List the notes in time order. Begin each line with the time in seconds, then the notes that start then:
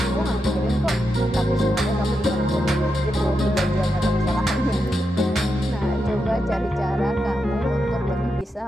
Already playing: G#3 C#4 F4 A#4
0.00 B1 A#4
0.15 G#4
0.25 tambourine
0.44 C2 C3 G#3 D#4 F#4 C5, tambourine
0.69 C#2, tambourine
0.89 A#1, clap, tambourine
1.14 F#3 A#3 C4 A#4, tambourine
1.33 G#1 C5, tambourine
1.59 G#3 D#4 F#4 C5, tambourine
1.78 C2 G#4, clap, tambourine
2.04 tambourine
2.24 C#2 C#3 F3 G#3 C#4 D#4 E4 A#4 C5, tambourine
2.30 F4
2.49 D#2, tambourine
2.68 C#2 C5, clap, tambourine
2.95 tambourine
3.13 C2 F3 C4 D#4 G#4, tambourine
3.39 G#3 C#4 F4 D#5, tambourine
3.58 G1 C5, clap, tambourine
3.83 tambourine
4.02 G#1 G#2 G#3 D#4 F#4 C5, tambourine
4.27 A#1, tambourine
4.46 C2, clap, tambourine
4.72 F#3 A#3 C4, tambourine
4.92 F2, tambourine
5.17 G#3 D#4 F#4 C5, tambourine
5.36 C2, clap, tambourine
5.62 tambourine
5.81 C#2 C#3 G#3 C#4 F4 A#4
6.06 C2
6.25 A#1
6.52 F4
6.71 C#2
6.97 G#3 C#4 F4 A#4
7.16 C2
7.42 G#3 C#4 F4 G#4 A#4
7.61 C#2 C#3 A#3 C4 C#4 G#4 A#4 C5
7.67 C#4
7.87 A#1
8.02 F#4
8.07 C2 F4